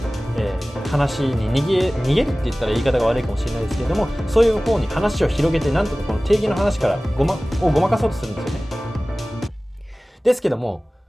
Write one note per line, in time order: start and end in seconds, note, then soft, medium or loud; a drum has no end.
0.00 0.16 C2 medium
0.00 0.35 A#2 medium
0.00 0.35 D4 medium
0.00 0.35 E4 medium
0.00 0.35 A4 medium
0.00 0.35 A#4 medium
0.00 0.35 C5 medium
0.00 9.48 D5 medium
0.00 9.48 D6 medium
0.14 0.23 A#2 loud
0.14 open hi-hat loud
0.28 0.34 A#2 loud
0.38 0.55 A#1 loud
0.38 0.53 A#2 loud
0.38 0.53 D4 medium
0.38 0.53 E4 medium
0.38 0.53 A4 medium
0.38 0.53 A#4 medium
0.38 0.53 C5 loud
0.38 kick loud
0.61 0.71 A#2 medium
0.61 open hi-hat loud
0.75 0.82 A#2 medium
0.75 0.87 A#2 medium
0.75 0.87 D4 medium
0.75 0.87 E4 medium
0.75 0.87 A4 medium
0.75 0.87 A#4 medium
0.75 0.87 C5 loud
0.85 1.02 A#1 medium
0.85 kick loud
0.85 snare loud
1.09 1.24 A#2 medium
1.09 1.18 A#2 medium
1.09 1.24 D4 medium
1.09 1.24 E4 medium
1.09 1.24 A4 medium
1.09 1.24 A#4 medium
1.09 1.24 C5 loud
1.09 open hi-hat loud
1.23 1.30 A#2 medium
1.33 1.50 A#1 loud
1.33 kick loud
1.47 1.91 A#2 medium
1.47 1.91 D4 medium
1.47 1.91 E4 medium
1.47 1.91 A4 medium
1.47 1.91 A#4 medium
1.47 1.91 D5 medium
1.57 1.66 A#2 medium
1.57 open hi-hat loud
1.71 1.77 A#2 medium
1.80 2.06 A#1 medium
1.80 kick loud
1.80 snare loud
1.94 2.26 D3 medium
1.94 2.26 D4 medium
1.94 2.26 E4 medium
1.94 2.26 F4 medium
1.94 2.26 A4 medium
1.94 2.26 C5 medium
2.04 2.13 D1 loud
2.04 open hi-hat loud
2.18 2.25 D1 loud
2.28 2.45 D2 loud
2.28 2.43 D3 loud
2.28 2.43 D4 medium
2.28 2.43 E4 medium
2.28 2.43 F4 medium
2.28 2.43 A4 medium
2.28 2.43 C5 loud
2.28 kick loud
2.52 2.61 D1 medium
2.52 open hi-hat loud
2.66 2.72 D1 medium
2.66 2.77 D3 medium
2.66 2.77 D4 medium
2.66 2.77 E4 medium
2.66 2.77 F4 medium
2.66 2.77 A4 medium
2.66 2.77 C5 loud
2.76 2.93 D2 medium
2.76 kick loud
2.76 snare loud
3.00 3.09 D1 medium
3.00 3.14 D3 medium
3.00 3.15 D4 medium
3.00 3.15 E4 medium
3.00 3.15 F4 medium
3.00 3.15 A4 medium
3.00 3.15 C5 loud
3.00 open hi-hat loud
3.13 3.20 D1 medium
3.24 3.40 D2 loud
3.24 kick loud
3.37 3.82 D3 medium
3.37 3.82 D4 medium
3.37 3.82 E4 medium
3.37 3.82 F4 medium
3.37 3.82 A4 medium
3.37 3.82 D5 medium
3.47 3.56 D1 medium
3.47 open hi-hat loud
3.61 3.68 D1 medium
3.61 kick medium
3.71 3.97 D2 medium
3.71 kick loud
3.71 snare loud
3.85 4.16 D3 medium
3.85 4.16 D4 medium
3.85 4.16 E4 medium
3.85 4.16 F4 medium
3.85 4.16 A4 medium
3.85 4.16 C5 medium
3.95 4.04 D1 loud
3.95 open hi-hat loud
4.09 4.15 D1 loud
4.19 4.36 D2 loud
4.19 4.33 D3 loud
4.19 4.33 D4 medium
4.19 4.33 E4 medium
4.19 4.33 F4 medium
4.19 4.33 A4 medium
4.19 4.33 C5 loud
4.19 kick loud
4.42 4.52 D1 medium
4.42 open hi-hat loud
4.56 4.63 D1 loud
4.56 4.68 D3 medium
4.56 4.68 D4 medium
4.56 4.68 E4 medium
4.56 4.68 F4 medium
4.56 4.68 A4 medium
4.56 4.68 C5 medium
4.66 4.83 D2 medium
4.66 kick loud
4.66 snare loud
4.90 4.99 D1 medium
4.90 5.05 D3 medium
4.90 5.05 D4 medium
4.90 5.05 E4 medium
4.90 5.05 F4 medium
4.90 5.05 A4 medium
4.90 5.05 C5 loud
4.90 open hi-hat loud
5.04 5.11 D1 medium
5.14 5.31 D2 loud
5.14 kick loud
5.28 5.72 D3 medium
5.28 5.72 D4 medium
5.28 5.72 E4 medium
5.28 5.72 F4 medium
5.28 5.72 A4 medium
5.28 5.72 D5 medium
5.38 5.47 D1 loud
5.38 snare soft
5.38 open hi-hat loud
5.51 5.58 D1 loud
5.61 5.71 D2 medium
5.61 kick loud
5.61 snare loud
5.75 6.07 D3 medium
5.75 6.07 D4 medium
5.75 6.07 E4 medium
5.75 6.07 F4 medium
5.75 6.07 A4 medium
5.75 6.07 C5 medium
5.85 5.94 D1 medium
5.85 open hi-hat loud
5.99 6.06 D1 medium
6.09 6.26 C2 loud
6.09 6.24 C3 medium
6.09 6.24 C4 medium
6.09 6.24 E4 medium
6.09 6.24 G4 medium
6.09 6.24 A#4 medium
6.09 6.24 C5 loud
6.09 kick loud
6.33 6.42 C3 medium
6.33 open hi-hat loud
6.47 6.58 C3 medium
6.47 6.54 C3 medium
6.47 6.58 C4 medium
6.47 6.58 E4 medium
6.47 6.58 G4 medium
6.47 6.58 A#4 medium
6.47 6.58 C5 loud
6.57 6.74 C2 medium
6.57 kick loud
6.57 snare loud
6.81 6.95 C3 medium
6.81 6.90 C3 medium
6.81 6.95 C4 medium
6.81 6.95 E4 medium
6.81 6.95 G4 medium
6.81 6.95 A#4 medium
6.81 6.95 C5 loud
6.81 open hi-hat loud
6.94 7.01 C3 medium
7.05 7.21 C2 loud
7.05 kick loud
7.18 7.62 C3 medium
7.18 7.63 C4 medium
7.18 7.62 E4 medium
7.18 7.62 G4 medium
7.18 7.62 A#4 medium
7.18 7.62 D5 medium
7.28 7.37 C3 medium
7.28 open hi-hat loud
7.42 7.49 C3 medium
7.42 kick medium
7.52 7.77 C2 medium
7.52 kick loud
7.52 snare loud
7.66 7.97 A#2 medium
7.66 7.97 D4 medium
7.66 7.97 E4 medium
7.66 7.97 A4 medium
7.66 7.97 A#4 medium
7.66 7.97 C5 medium
7.76 7.85 A#2 loud
7.76 open hi-hat loud
7.90 7.96 A#2 loud
8.00 8.17 A#1 loud
8.00 8.14 A#2 medium
8.00 8.14 D4 medium
8.00 8.14 E4 medium
8.00 8.14 A4 medium
8.00 8.14 A#4 medium
8.00 8.14 C5 loud
8.00 kick loud
8.23 8.33 A#2 medium
8.23 open hi-hat medium
8.37 8.49 A#2 medium
8.37 8.44 A#2 medium
8.37 8.49 D4 medium
8.37 8.49 E4 medium
8.37 8.49 A4 medium
8.37 8.49 A#4 medium
8.37 8.49 C5 loud
8.47 8.64 A#1 medium
8.47 kick loud
8.47 snare loud
8.71 8.86 A#2 medium
8.71 8.80 A#2 medium
8.71 8.86 D4 medium
8.71 8.86 E4 medium
8.71 8.86 A4 medium
8.71 8.86 A#4 medium
8.71 8.86 C5 loud
8.71 open hi-hat loud
8.85 8.92 A#2 medium
8.95 9.12 A#1 loud
8.95 kick loud
9.08 9.48 A#2 medium
9.08 9.48 D4 medium
9.08 9.48 E4 medium
9.08 9.48 A4 medium
9.08 9.48 A#4 medium
9.08 9.48 D5 medium
9.19 9.28 A#2 medium
9.19 open hi-hat loud
9.32 9.39 A#2 medium
9.42 9.48 A#1 medium
9.42 kick loud
9.42 snare loud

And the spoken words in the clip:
えー、話に逃げ、逃げるって言ったら言い方が悪いかもしれないですけれども、そういう方に話を広げてなんとかこの定義の話からごま、をごまかそうとするんですよね。ですけども、